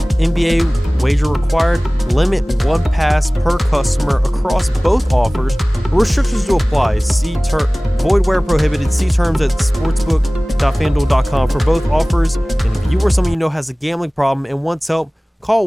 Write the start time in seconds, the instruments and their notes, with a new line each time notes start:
Already playing: kalimba C5
0.00 tine electric piano G#3 F4 C5, shaker
0.10 analog synth bass F1, kick, closed hi-hat, muted conga, low conga, shaker
0.24 synth pluck F4, closed hi-hat, shaker
0.36 low bongo
0.49 analog synth bass F1, synth pluck C5, closed hi-hat, muted conga, high conga, shaker
0.60 tine electric piano G#3 F4 C5, synth pluck G#4, kick, clap, closed hi-hat, low bongo, shaker
0.74 synth pluck G#4, closed hi-hat, mid tom, high bongo, shaker
0.84 analog synth bass C2, synth pluck D#4, muted conga, high conga, low conga
0.99 closed hi-hat, low bongo, shaker
1.10 kick, closed hi-hat, shaker
1.24 analog synth bass F1, synth pluck D#4, closed hi-hat, mid tom, low bongo, shaker
1.34 synth pluck F4, cross-stick, high bongo, muted conga, low conga
1.49 synth pluck C5, closed hi-hat, shaker
1.59 synth pluck G#4, kick, clap, closed hi-hat, low bongo, shaker
1.74 analog synth bass F1, synth pluck F4, closed hi-hat, mid tom, high bongo, muted conga, shaker
1.85 synth pluck D#4, cross-stick, low bongo, high conga, low conga
1.99 tine electric piano G#3 F4 C5, synth pluck D#4, closed hi-hat, shaker
2.09 analog synth bass F1, kick, closed hi-hat, muted conga, high conga, low conga, shaker
2.23 synth pluck F4, closed hi-hat, low bongo, shaker
2.49 analog synth bass F1, synth pluck C5, low bongo, muted conga, high conga, shaker
2.60 tine electric piano G#3 F4 C5, synth pluck G#4, kalimba F5, kick, clap, closed hi-hat, shaker
2.75 synth pluck G#4, closed hi-hat, mid tom, high bongo, shaker
2.85 analog synth bass C2, synth pluck D#4, kalimba D#5, kick, cross-stick, low bongo, muted conga, low conga
3.01 shaker
3.10 kick, cross-stick, closed hi-hat, low bongo, low conga, shaker
3.25 analog synth bass F1, synth pluck D#4, closed hi-hat, shaker
3.35 synth pluck F4, kalimba C5, mid tom, high bongo, muted conga
3.49 synth pluck C5, closed hi-hat, low bongo, shaker
3.60 synth pluck G#4, kalimba A#4, kick, clap, closed hi-hat, high conga, shaker
3.75 analog synth bass F1, synth pluck F4, closed hi-hat, low bongo, muted conga, shaker
3.84 synth pluck D#4, kalimba C5, mid tom, high conga
4.00 tine electric piano G#3 F4 C5, synth pluck D#4, closed hi-hat, high bongo, shaker
4.09 analog synth bass F1, kick, cross-stick, closed hi-hat, low bongo, muted conga, high conga, low conga, shaker
4.25 synth pluck F4, closed hi-hat, shaker
4.36 low bongo
4.50 analog synth bass F1, synth pluck C5, closed hi-hat, muted conga, high conga, shaker
4.60 tine electric piano G#3 F4 C5, synth pluck G#4, kick, clap, closed hi-hat, shaker
4.74 synth pluck G#4, closed hi-hat, mid tom, high bongo, low bongo, shaker
4.85 analog synth bass C2, synth pluck D#4, kick, cross-stick, muted conga, high conga, low conga
5.00 closed hi-hat, low bongo, shaker
5.10 kick, closed hi-hat, high tom, shaker
5.24 analog synth bass F1, synth pluck D#4, closed hi-hat, mid tom, high tom, shaker
5.34 synth pluck F4, cross-stick, high tom, high bongo, low bongo, muted conga, low conga
5.49 synth pluck C5, closed hi-hat, mid tom, shaker
5.60 synth pluck G#4, kick, clap, closed hi-hat, mid tom, low bongo, shaker
5.74 analog synth bass F1, synth pluck F4, closed hi-hat, mid tom, high bongo, muted conga, shaker
5.85 synth pluck D#4, cross-stick, mid tom, high conga, low conga
5.99 tine electric piano G#3 F4 C5, synth pluck D#4, closed hi-hat, mid tom, low bongo, shaker
6.09 analog synth bass F1, analog synth pad G#3 F4 C5, kalimba A#4, kick, closed hi-hat, crash, low bongo, muted conga, high conga, low conga, shaker
6.24 synth pluck F4, closed hi-hat, shaker
6.35 synth pluck F4
6.49 analog synth bass F1, synth pluck C5, low bongo, muted conga, high conga, shaker
6.60 tine electric piano G#3 F4 C5, synth pluck G#4, kalimba C5, kick, clap, closed hi-hat, shaker
6.74 synth pluck G#4, closed hi-hat, mid tom, high bongo, low bongo, shaker
6.85 analog synth bass C2, synth pluck D#4, kick, cross-stick, muted conga, low conga
7.00 shaker
7.10 kalimba D#5, kick, cross-stick, closed hi-hat, low bongo, low conga, shaker
7.24 analog synth bass F1, synth pluck D#4, closed hi-hat, shaker
7.35 synth pluck F4, kalimba F5, mid tom, high bongo, low bongo, muted conga
7.49 synth pluck C5, closed hi-hat, shaker
7.60 synth pluck G#4, kalimba A#4, kick, clap, closed hi-hat, high conga, shaker
7.74 analog synth bass F1, synth pluck F4, closed hi-hat, low bongo, muted conga, shaker
7.79 kalimba D#5
7.85 synth pluck D#4, kalimba C5, mid tom, high conga
7.99 tine electric piano G#3 F4 C5, synth pluck D#4, closed hi-hat, high bongo, low bongo, shaker
8.10 analog synth bass F1, kick, closed hi-hat, muted conga, low conga, shaker
8.24 synth pluck F4, closed hi-hat, shaker
8.34 synth pluck F4, low bongo
8.49 analog synth bass F1, synth pluck C5, closed hi-hat, muted conga, high conga, shaker
8.59 tine electric piano G#3 F4 C5, synth pluck G#4, kick, clap, closed hi-hat, low bongo, shaker
8.74 synth pluck G#4, closed hi-hat, mid tom, high bongo, shaker
8.85 analog synth bass C2, synth pluck D#4, muted conga, high conga, low conga
8.99 closed hi-hat, low bongo, shaker
9.10 kick, closed hi-hat, shaker
9.24 analog synth bass F1, synth pluck D#4, closed hi-hat, mid tom, low bongo, shaker
9.35 synth pluck F4, cross-stick, high bongo, muted conga, low conga
9.50 synth pluck C5, closed hi-hat, shaker
9.60 synth pluck G#4, kick, clap, closed hi-hat, low bongo, shaker
9.74 analog synth bass F1, synth pluck F4, closed hi-hat, mid tom, high bongo, muted conga, shaker
9.85 synth pluck D#4, cross-stick, low bongo, high conga, low conga
9.99 tine electric piano G#3 F4 C5, synth pluck D#4, closed hi-hat, shaker
10.10 analog synth bass F1, kick, closed hi-hat, muted conga, high conga, low conga, shaker
10.24 synth pluck F4, closed hi-hat, low bongo, shaker
10.35 synth pluck F4
10.49 analog synth bass F1, synth pluck C5, low bongo, muted conga, high conga, shaker
10.60 tine electric piano G#3 F4 C5, synth pluck G#4, kalimba F5, kick, clap, closed hi-hat, shaker
10.74 synth pluck G#4, closed hi-hat, mid tom, high bongo, shaker
10.84 analog synth bass C2, synth pluck D#4, kalimba D#5, kick, cross-stick, low bongo, muted conga, low conga
11.00 shaker
11.10 kalimba C5, kick, cross-stick, closed hi-hat, low bongo, low conga, shaker
11.18 kalimba D#5
11.24 analog synth bass F1, synth pluck D#4, kalimba C5, closed hi-hat, shaker
11.35 synth pluck F4, mid tom, high bongo, muted conga
11.49 kalimba A#4, synth pluck C5, closed hi-hat, low bongo, shaker
11.60 synth pluck G#4, kick, clap, closed hi-hat, high conga, shaker
11.74 analog synth bass F1, synth pluck F4, closed hi-hat, low bongo, muted conga, shaker
11.84 synth pluck D#4, kalimba C5, mid tom, high conga
11.99 tine electric piano G#3 F4 C5, synth pluck D#4, closed hi-hat, high bongo, shaker
12.10 analog synth bass F1, kalimba C5, kick, closed hi-hat, low bongo, muted conga, low conga, shaker
12.24 synth pluck F4, closed hi-hat, shaker
12.35 synth pluck F4, low bongo
12.49 analog synth bass F1, synth pluck C5, closed hi-hat, muted conga, high conga, shaker
12.60 tine electric piano G#3 F4 C5, synth pluck G#4, kick, clap, closed hi-hat, shaker
12.75 synth pluck G#4, closed hi-hat, mid tom, high bongo, low bongo, shaker
12.85 analog synth bass C2, synth pluck D#4, muted conga, high conga, low conga
13.00 closed hi-hat, low bongo, shaker
13.10 kick, closed hi-hat, shaker
13.24 analog synth bass F1, synth pluck D#4, closed hi-hat, mid tom, shaker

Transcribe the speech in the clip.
NBA wager required. Limit one pass per customer across both offers. Restrictions do apply. See ter- void where prohibited. See terms at sportsbook fanduel.com for both offers. And if you or someone you know has a gambling problem and wants help, call